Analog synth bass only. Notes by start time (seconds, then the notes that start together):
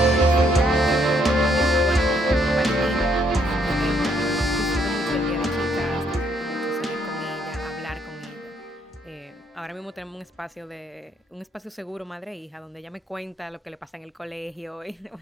Already playing: D2
0.20 D2
0.55 D2
0.90 D2
1.25 D2
1.60 D2
2.30 D2
2.65 C2
3.00 F1
3.35 G1
3.70 G1
4.05 G1
4.40 G1
5.10 G1
5.44 F1
5.79 F1